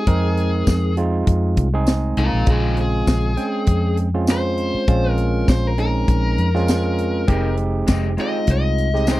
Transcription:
Already playing: G#4
0.07 F2 G#3 C4 D#4 A#4, kick, closed hi-hat
0.37 closed hi-hat
0.67 F2, kick, snare, closed hi-hat, tambourine
0.97 G#3 C4 D#4 F4, closed hi-hat
1.27 F2, kick, closed hi-hat
1.57 C2, kick, closed hi-hat
1.74 G#3 C4 D#4 G#4
1.87 snare, closed hi-hat, tambourine
2.17 C2 F4 A#4, closed hi-hat
2.33 A#1
2.46 A#1 C#3 G#3 C4 F4 G#4, kick, closed hi-hat
2.77 closed hi-hat
2.81 G#4
3.07 A#1, kick, snare, closed hi-hat, tambourine
3.37 G#3 C4 C#4 G5, closed hi-hat
3.67 F2, kick, closed hi-hat
3.97 closed hi-hat
4.14 G#3 C4 C#4 F4
4.27 snare, closed hi-hat, tambourine
4.31 C5
4.58 closed hi-hat
4.74 muted fingered electric bass stroke
4.88 A#1 G#3 C4 C#4 F4, kick, closed hi-hat
5.10 A#4
5.18 closed hi-hat
5.48 A#1 C5, kick, snare, closed hi-hat, tambourine
5.67 A#4
5.78 G#3 C4 C#4 D#4 A#4, closed hi-hat
6.08 A#1, kick, closed hi-hat
6.38 F2, closed hi-hat
6.55 G#3 C4 C#4 F4, snare
6.68 snare, closed hi-hat, tambourine
6.98 closed hi-hat
7.28 F1 G#3 C4 D#4 G4, kick, closed hi-hat
7.57 closed hi-hat
7.87 F1 G#3 C4 D#4 G4, kick, snare, closed hi-hat, tambourine
8.17 G#3 C4 D#4 F4 G4 D#5, closed hi-hat
8.47 C2, kick, closed hi-hat
8.51 D#5
8.78 closed hi-hat
8.94 G#3 C4 D#4 G4, snare
9.07 G#3 C4 D#4 G4, snare, closed hi-hat, tambourine
9.12 C5

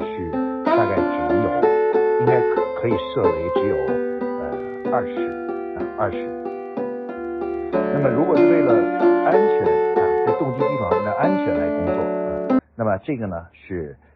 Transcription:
0.00 D2 A4
0.33 C4
0.65 D4 F4
0.97 D3 D4 F4
1.29 D4 F4
1.62 F#4 A4
1.93 D2 F#4 A4
2.27 F#4 A4
2.56 A4 C5
2.91 D3 A4 C5
3.24 A4 C5
3.56 G4
3.87 G2 B3
4.21 B3
4.52 G4
4.85 D3 B3
5.16 F4
5.48 G4
5.80 G2 F4
6.12 B3
6.45 G4
6.77 D3 B3
7.09 F4
7.41 G4
7.72 D2 D3 F#3 A3 D4
8.03 F#3
8.35 D4 F4
8.68 D3 D4 F4
9.00 D4 F4
9.32 F#4 A4
9.64 D2 F#4 A4
9.96 F#4 A4
10.27 A4 C5
10.59 D3 A4 C5
10.91 A4 C5
11.23 D4
11.55 D2 A3
11.87 F#3
12.50 D3 C4

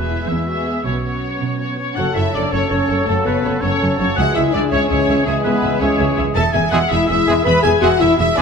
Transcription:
Already playing: E2 G#3 B3 F#4 G#4 B4 E5
0.11 E4
0.29 E2 E4 E5
0.47 B3 F#4 G#4 E5
0.68 G#4
0.84 B1 B2 F#3 B3 C#4 F#4 C#5
1.04 B3 F#4 C#5
1.41 B2
1.60 B3 F#4 C#5
1.78 C#4 C#5
1.96 F#1 F#2 C#3 F#3 F#4 A4 C#5 F#5
2.15 F#1 F#2 E4 A4 C#5 E5
2.33 F#1 F#2 D4 A4 C#5 D5
2.52 F#1 F#2 C#3 F#3 C#4 A4 C#5
2.70 F#1 F#2 C#4 A4 C#5
2.89 F#1 F#2 A4 C#5
3.05 F#1 F#2 C#3 F#3 A3 A4 C#5
3.25 F#1 F#2 B3 A4 B4 C#5
3.44 F#1 F#2 A4 C#5
3.60 F#1 F#2 C#3 F#3 C#4 A4 C#5
3.81 F#1 F#2 A4 C#5
3.99 F#1 F#2 C#4 A4 C#5
4.16 C#2 C#3 E3 G#3 F#4 G#4 E5 F#5
4.34 C#2 E4 G#4 E5
4.51 C#2 D4 G#4 D5 E5
4.70 C#2 E3 G#3 C#4 G#4 C#5 E5
4.88 C#2 C#4 G#4 C#5 E5
5.08 C#2 G#4 E5
5.24 C#2 E3 G#3 G#4 E5
5.43 C#2 B3 G#4 B4 E5
5.63 C#2 G#4 E5
5.80 C#2 E3 G#3 C#4 G#4 C#5 E5
5.98 C#2 G#4 E5
6.17 C#2 G#4 E5
6.35 E1 E2 G#4 A4 E5 A5
6.53 E1 E2 G#4 E5 G#5
6.71 E1 E2 E3 G#3 F#4 G#4 E5 F#5
6.89 E1 E2 E4 G#4 E5
7.07 E1 E2 E4 G#4 E5
7.26 E1 E2 E3 G#3 G#4 E5
7.44 E1 E2 G#4 B4 E5 B5
7.62 E1 E2 G#4 E5 G#5
7.81 E1 E2 E3 G#3 F#4 G#4 E5 F#5
8.00 E1 E2 E4 G#4 E5
8.18 E1 E2 E4 G#4 E5
8.35 E1 E2 E3 G#3 D4 G#4 D5 E5

